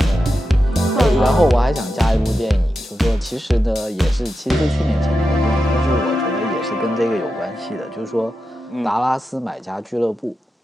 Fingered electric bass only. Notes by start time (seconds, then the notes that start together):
0.14 A1
0.26 G1
0.51 G1
0.76 F2
1.14 G1
2.14 D2
2.26 B1
4.50 D2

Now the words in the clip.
对。哎，然后我还想加一部电影，就是说其实呢也是，其实就去年前年的电影，但是我觉得也是跟这个有关系的，就是说《达拉斯买家俱乐部》。